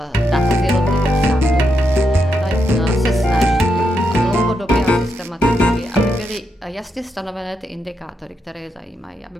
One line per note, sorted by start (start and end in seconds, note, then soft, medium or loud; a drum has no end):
0.14 0.65 A#1 medium
0.14 0.34 A#2 medium
0.14 0.34 D5 medium
0.14 high bongo medium
0.14 high conga soft
0.14 high timbale loud
0.14 long guiro medium
0.14 claves medium
0.32 0.70 D3 medium
0.32 0.62 F3 medium
0.32 0.63 F4 medium
0.32 0.63 F5 medium
0.32 0.71 G5 medium
0.32 high bongo soft
0.32 high conga soft
0.51 high bongo medium
0.51 high conga medium
0.51 high timbale medium
0.51 low timbale medium
0.51 short guiro medium
0.69 1.20 G1 medium
0.69 0.88 F3 medium
0.69 0.84 B3 medium
0.69 0.84 B4 medium
0.69 0.84 D5 medium
0.69 0.88 A5 medium
0.69 high bongo soft
0.69 high conga medium
0.69 high timbale medium
0.69 short guiro medium
0.69 claves medium
0.87 1.07 G3 medium
0.87 1.02 B3 medium
0.87 1.02 B4 medium
0.87 1.02 D5 medium
0.87 1.07 B5 medium
0.87 high bongo medium
0.87 high conga soft
0.87 long guiro medium
1.05 1.41 D3 medium
1.05 1.35 B3 medium
1.05 1.35 B4 medium
1.05 1.35 D5 medium
1.05 1.42 G5 medium
1.05 high conga soft
1.05 high timbale medium
1.23 2.09 C2 medium
1.23 high bongo soft
1.23 low bongo medium
1.23 high conga medium
1.23 high timbale medium
1.23 low timbale medium
1.23 short guiro medium
1.23 claves medium
1.41 1.61 D3 medium
1.41 1.56 D#3 medium
1.41 1.57 D#4 medium
1.41 1.57 D#5 medium
1.41 1.62 F5 medium
1.41 high bongo soft
1.41 high conga medium
1.41 short guiro medium
1.59 2.87 C3 medium
1.59 1.90 D#3 medium
1.59 1.90 D#4 medium
1.59 2.87 D#5 medium
1.59 1.90 D#5 medium
1.59 high bongo medium
1.59 high conga soft
1.59 high timbale loud
1.59 long guiro medium
1.59 claves medium
1.78 high bongo soft
1.78 high conga soft
1.78 high timbale medium
1.96 2.11 G3 medium
1.96 2.12 G4 medium
1.96 2.12 A#4 medium
1.96 high bongo medium
1.96 high conga medium
1.96 low timbale medium
1.96 short guiro medium
2.14 2.48 F2 medium
2.14 2.44 D#3 medium
2.14 2.45 D#4 medium
2.14 2.45 D#5 medium
2.14 high bongo soft
2.14 high conga soft
2.14 short guiro medium
2.32 high bongo medium
2.32 high conga soft
2.32 high timbale medium
2.32 long guiro medium
2.32 claves medium
2.51 2.68 C2 medium
2.51 2.66 A3 medium
2.51 2.66 A4 medium
2.51 2.66 C5 medium
2.51 high conga soft
2.51 high timbale medium
2.69 3.54 A#1 medium
2.69 2.84 A3 medium
2.69 2.84 A4 medium
2.69 2.85 C5 medium
2.69 high bongo soft
2.69 low bongo medium
2.69 high conga medium
2.69 low timbale medium
2.69 short guiro medium
2.87 3.17 F#3 medium
2.87 3.18 A4 medium
2.87 3.18 A#4 medium
2.87 high bongo soft
2.87 high conga soft
2.87 high timbale medium
2.87 short guiro medium
3.05 3.26 A#2 medium
3.05 3.25 D5 medium
3.05 high bongo medium
3.05 high conga soft
3.05 high timbale loud
3.05 long guiro medium
3.05 claves medium
3.23 3.62 D3 medium
3.23 3.53 F3 medium
3.23 3.54 F4 medium
3.23 3.54 F5 medium
3.23 3.62 G5 loud
3.23 high bongo soft
3.23 high conga soft
3.41 high bongo medium
3.41 high conga loud
3.41 high timbale medium
3.41 low timbale medium
3.41 short guiro medium
3.60 4.11 F2 medium
3.60 3.98 F3 medium
3.60 3.75 A3 medium
3.60 3.75 A4 medium
3.60 3.75 A#4 medium
3.60 3.98 A5 loud
3.60 high bongo soft
3.60 high conga loud
3.60 high timbale medium
3.60 short guiro medium
3.60 claves medium
3.78 3.93 A3 medium
3.78 3.93 A4 medium
3.78 3.94 A#4 medium
3.78 high bongo medium
3.78 high conga soft
3.78 long guiro medium
3.97 4.15 G3 medium
3.97 4.27 A#3 medium
3.97 4.27 A4 medium
3.97 4.27 A#4 medium
3.97 4.14 A#5 medium
3.97 high conga soft
3.97 high timbale medium
4.15 4.49 A#1 medium
4.15 4.32 F3 medium
4.15 4.32 A5 loud
4.15 high bongo soft
4.15 low bongo medium
4.15 high conga medium
4.15 high timbale medium
4.15 low timbale medium
4.15 short guiro medium
4.15 claves medium
4.33 4.48 F3 medium
4.33 4.50 A3 medium
4.33 4.48 F4 medium
4.33 4.48 F5 medium
4.33 4.50 C6 loud
4.33 high bongo soft
4.33 high conga medium
4.33 short guiro medium
4.69 4.83 A#1 medium
4.69 4.78 F3 medium
4.69 4.81 F4 medium
4.69 4.81 A4 medium
4.69 4.81 A#4 loud
4.69 4.81 A#5 medium
4.69 high bongo medium
4.69 high conga medium
4.69 high timbale loud
4.69 long guiro medium
4.69 claves loud
4.87 5.01 A#1 loud
4.87 4.97 F3 medium
4.87 4.99 F4 medium
4.87 4.99 A4 medium
4.87 4.99 A#4 medium
4.87 4.99 A#5 medium
4.87 high bongo medium
4.87 high conga loud
4.87 high timbale loud
4.87 long guiro loud
4.87 claves loud
5.41 5.55 A#1 medium
5.41 5.51 F3 medium
5.41 5.54 F4 medium
5.41 5.54 A4 loud
5.41 5.54 A#4 medium
5.41 5.54 A#5 medium
5.41 high bongo medium
5.41 high conga medium
5.41 high timbale loud
5.41 long guiro medium
5.41 claves loud
5.60 5.74 A#1 medium
5.60 5.69 F3 loud
5.60 5.72 F4 loud
5.60 5.71 A4 medium
5.60 5.72 A#4 medium
5.60 5.72 A#5 loud
5.60 high bongo medium
5.60 high conga loud
5.60 high timbale loud
5.60 long guiro medium
5.60 claves medium
5.96 6.13 A#1 medium
5.96 6.13 A#3 medium
5.96 6.13 F4 medium
5.96 6.13 A4 medium
5.96 6.13 A#4 medium
5.96 6.13 C5 medium
5.96 6.13 D5 loud
5.96 low bongo medium
5.96 low conga medium
5.96 low timbale loud
5.96 long guiro medium
5.96 claves loud